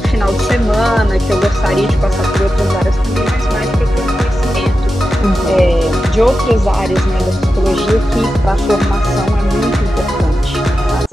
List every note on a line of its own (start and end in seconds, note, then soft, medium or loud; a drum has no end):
0.04 7.39 A#3 medium
0.04 11.06 C#4 medium
0.04 3.70 F#4 medium
0.04 0.36 F#4 medium
0.04 0.36 A#4 medium
0.04 0.36 C#5 medium
0.04 0.36 C#6 medium
0.04 kick loud
0.04 closed hi-hat medium
0.04 tambourine medium
0.16 closed hi-hat soft
0.16 tambourine soft
0.28 0.44 F#1 loud
0.28 open hi-hat loud
0.28 ride medium
0.39 0.82 F#4 medium
0.39 0.83 A#4 medium
0.39 0.83 D#5 medium
0.39 0.83 D#6 medium
0.39 cross-stick medium
0.39 closed hi-hat medium
0.39 tambourine medium
0.51 kick loud
0.51 clap loud
0.51 closed hi-hat medium
0.51 tambourine medium
0.62 closed hi-hat soft
0.62 tambourine soft
0.74 0.90 F#1 loud
0.74 cross-stick medium
0.74 open hi-hat loud
0.74 ride medium
0.85 1.17 F#4 medium
0.85 1.17 A#4 medium
0.85 1.17 C#5 medium
0.85 1.17 C#6 medium
0.85 closed hi-hat medium
0.85 tambourine medium
0.97 kick loud
0.97 closed hi-hat medium
0.97 tambourine medium
1.09 tambourine soft
1.20 1.36 F#1 medium
1.20 open hi-hat loud
1.20 ride medium
1.31 1.52 F#4 medium
1.31 1.52 A#4 medium
1.31 1.52 D#5 medium
1.31 1.52 D#6 medium
1.31 cross-stick medium
1.31 closed hi-hat medium
1.31 tambourine medium
1.43 kick loud
1.43 clap loud
1.43 closed hi-hat medium
1.43 tambourine medium
1.54 1.86 F#4 loud
1.54 1.86 A#4 medium
1.54 1.86 D#5 loud
1.54 1.86 D#6 loud
1.54 tambourine soft
1.66 1.82 C#2 medium
1.66 open hi-hat loud
1.66 ride medium
1.78 closed hi-hat medium
1.78 tambourine medium
1.89 2.21 F#4 medium
1.89 2.21 A#4 medium
1.89 2.21 C#5 medium
1.89 2.21 C#6 medium
1.89 kick loud
1.89 closed hi-hat medium
1.89 tambourine medium
2.01 closed hi-hat soft
2.01 tambourine soft
2.12 2.28 F#1 loud
2.12 open hi-hat loud
2.12 ride medium
2.24 2.67 F#4 medium
2.24 2.67 A#4 medium
2.24 2.67 D#5 medium
2.24 2.67 D#6 loud
2.24 cross-stick medium
2.24 clap soft
2.24 closed hi-hat medium
2.24 tambourine medium
2.35 kick loud
2.35 clap loud
2.35 closed hi-hat medium
2.35 tambourine medium
2.47 closed hi-hat soft
2.47 tambourine soft
2.58 2.74 F#1 loud
2.58 open hi-hat loud
2.58 ride medium
2.70 3.02 F#4 medium
2.70 3.02 A#4 medium
2.70 3.02 C#5 medium
2.70 3.02 C#6 medium
2.70 closed hi-hat medium
2.70 tambourine medium
2.81 kick loud
2.81 closed hi-hat medium
2.81 tambourine medium
2.93 tambourine soft
3.05 3.21 F#1 medium
3.05 open hi-hat loud
3.05 ride medium
3.16 3.36 F#4 medium
3.16 3.36 A#4 medium
3.16 3.36 D#5 medium
3.16 3.36 D#6 medium
3.16 cross-stick medium
3.16 tambourine medium
3.28 kick loud
3.28 clap loud
3.28 closed hi-hat medium
3.28 tambourine medium
3.39 3.71 F#4 medium
3.39 3.71 A#4 medium
3.39 3.71 D#5 loud
3.39 3.71 D#6 loud
3.39 tambourine soft
3.51 3.67 C#2 medium
3.51 open hi-hat loud
3.51 ride medium
3.62 closed hi-hat medium
3.62 tambourine medium
3.74 4.06 F#4 medium
3.74 4.06 A#4 medium
3.74 4.06 C#5 medium
3.74 11.06 F5 medium
3.74 4.06 C#6 medium
3.74 kick loud
3.74 closed hi-hat medium
3.74 tambourine medium
3.85 closed hi-hat soft
3.85 tambourine soft
3.97 4.13 F#1 loud
3.97 open hi-hat loud
3.97 ride medium
4.08 4.52 F#4 medium
4.08 4.52 A#4 medium
4.08 4.52 D#5 medium
4.08 4.52 D#6 medium
4.08 cross-stick medium
4.08 closed hi-hat medium
4.08 tambourine medium
4.20 kick loud
4.20 clap loud
4.20 closed hi-hat medium
4.20 tambourine medium
4.31 closed hi-hat soft
4.31 tambourine soft
4.43 4.59 F#1 loud
4.43 cross-stick medium
4.43 open hi-hat loud
4.43 ride medium
4.54 4.86 F#4 medium
4.54 4.86 A#4 medium
4.54 4.86 C#5 medium
4.54 4.86 C#6 medium
4.54 closed hi-hat medium
4.54 tambourine medium
4.66 kick loud
4.66 closed hi-hat medium
4.66 tambourine medium
4.78 tambourine soft
4.89 5.05 F#1 medium
4.89 open hi-hat loud
4.89 ride medium
5.01 5.21 F#4 medium
5.01 5.21 A#4 medium
5.01 5.21 D#5 medium
5.01 5.21 D#6 medium
5.01 cross-stick medium
5.01 closed hi-hat medium
5.01 tambourine medium
5.12 kick loud
5.12 clap loud
5.12 closed hi-hat medium
5.12 tambourine medium
5.24 5.56 F#4 loud
5.24 5.56 A#4 medium
5.24 5.56 D#5 loud
5.24 5.56 D#6 loud
5.24 tambourine soft
5.35 5.51 C#2 medium
5.35 open hi-hat loud
5.35 ride medium
5.47 closed hi-hat medium
5.47 tambourine medium
5.58 5.90 F#4 medium
5.58 5.90 A#4 medium
5.58 5.90 C#5 medium
5.58 5.90 C#6 medium
5.58 kick loud
5.58 closed hi-hat medium
5.58 tambourine medium
5.70 closed hi-hat soft
5.70 tambourine soft
5.81 5.98 F#1 loud
5.81 open hi-hat loud
5.81 ride medium
5.93 6.36 F#4 medium
5.93 6.36 A#4 medium
5.93 6.36 D#5 medium
5.93 6.36 D#6 medium
5.93 cross-stick medium
5.93 clap soft
5.93 closed hi-hat medium
5.93 tambourine medium
6.04 kick loud
6.04 clap loud
6.04 closed hi-hat medium
6.04 tambourine medium
6.16 closed hi-hat soft
6.16 tambourine soft
6.28 6.44 F#1 loud
6.28 open hi-hat loud
6.28 ride medium
6.39 6.71 F#4 medium
6.39 6.71 A#4 medium
6.39 6.71 C#5 medium
6.39 6.71 C#6 medium
6.39 closed hi-hat soft
6.39 tambourine medium
6.51 kick loud
6.51 closed hi-hat medium
6.51 tambourine medium
6.63 tambourine soft
6.74 6.90 C#2 medium
6.74 open hi-hat loud
6.74 ride medium
6.85 cross-stick medium
6.85 closed hi-hat medium
6.85 tambourine medium
6.97 7.24 F#4 medium
6.97 7.24 A#4 medium
6.97 7.24 D#5 loud
6.97 7.24 D#6 loud
6.97 kick loud
6.97 clap loud
6.97 closed hi-hat medium
6.97 tambourine medium
7.08 closed hi-hat soft
7.08 tambourine soft
7.20 7.36 F#2 loud
7.20 open hi-hat loud
7.20 ride medium
7.31 closed hi-hat soft
7.31 tambourine medium
7.43 11.06 C#3 medium
7.43 7.75 F4 medium
7.43 11.06 G#4 medium
7.43 7.75 G#4 medium
7.43 7.75 C#5 medium
7.43 7.75 C#6 medium
7.43 kick loud
7.43 closed hi-hat medium
7.43 tambourine medium
7.54 closed hi-hat soft
7.54 tambourine soft
7.66 7.82 C#2 loud
7.66 open hi-hat loud
7.66 ride medium
7.77 8.21 F4 medium
7.77 8.21 G#4 medium
7.77 8.21 D#5 loud
7.77 8.21 D#6 loud
7.77 cross-stick medium
7.77 closed hi-hat medium
7.77 tambourine medium
7.89 kick loud
7.89 clap loud
7.89 closed hi-hat medium
7.89 tambourine medium
8.01 closed hi-hat soft
8.01 tambourine soft
8.12 8.28 C#2 loud
8.12 cross-stick medium
8.12 open hi-hat loud
8.12 ride medium
8.24 8.56 F4 medium
8.24 8.56 G#4 medium
8.24 8.56 B4 medium
8.24 8.56 B5 medium
8.24 closed hi-hat medium
8.24 tambourine medium
8.35 kick loud
8.35 closed hi-hat medium
8.35 tambourine medium
8.47 tambourine soft
8.58 8.74 C#2 loud
8.58 open hi-hat loud
8.58 ride medium
8.70 8.90 F4 medium
8.70 8.90 G#4 medium
8.70 8.90 D#5 medium
8.70 8.90 D#6 medium
8.70 cross-stick medium
8.70 closed hi-hat medium
8.70 tambourine medium
8.81 kick loud
8.81 clap loud
8.81 closed hi-hat medium
8.81 tambourine medium
8.93 9.25 F4 loud
8.93 9.25 G#4 medium
8.93 9.25 D#5 loud
8.93 9.25 D#6 loud
8.93 tambourine soft
9.04 9.21 B1 medium
9.04 open hi-hat loud
9.04 ride medium
9.16 closed hi-hat soft
9.16 tambourine medium
9.28 9.59 F4 medium
9.28 9.60 G#4 medium
9.28 9.59 C#5 medium
9.28 9.59 C#6 medium
9.28 kick loud
9.28 closed hi-hat medium
9.28 tambourine medium
9.39 closed hi-hat soft
9.39 tambourine soft
9.51 9.67 C#2 loud
9.51 open hi-hat loud
9.51 ride medium
9.62 10.06 F4 medium
9.62 10.06 G#4 medium
9.62 10.06 D#5 medium
9.62 10.06 D#6 loud
9.62 cross-stick medium
9.62 clap soft
9.62 closed hi-hat medium
9.62 tambourine medium
9.74 kick loud
9.74 clap loud
9.74 closed hi-hat medium
9.74 tambourine medium
9.85 closed hi-hat soft
9.85 tambourine soft
9.97 10.13 C#2 loud
9.97 open hi-hat loud
9.97 ride medium
10.08 10.40 F4 medium
10.08 10.40 G#4 medium
10.08 10.40 B4 medium
10.08 10.40 B5 medium
10.08 closed hi-hat medium
10.08 tambourine medium
10.20 kick loud
10.20 closed hi-hat medium
10.20 tambourine medium
10.32 tambourine soft
10.43 10.59 C#2 medium
10.43 open hi-hat loud
10.43 ride medium
10.54 10.75 F4 medium
10.54 10.75 G#4 medium
10.54 10.75 D#5 medium
10.54 10.75 D#6 medium
10.54 cross-stick medium
10.54 tambourine medium
10.66 kick loud
10.66 clap loud
10.66 closed hi-hat medium
10.66 tambourine medium
10.78 11.06 F4 loud
10.78 11.06 G#4 medium
10.78 11.06 D#5 loud
10.78 11.06 D#6 loud
10.78 tambourine soft
10.89 11.05 B1 medium
10.89 open hi-hat loud
10.89 ride medium
11.01 closed hi-hat medium
11.01 tambourine medium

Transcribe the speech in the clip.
final de semana que eu gostaria de passar por outras áreas também, mas mais para ter um conhecimento uhum. é, de outras áreas né, da psicologia que para a formação é muito importante, né? As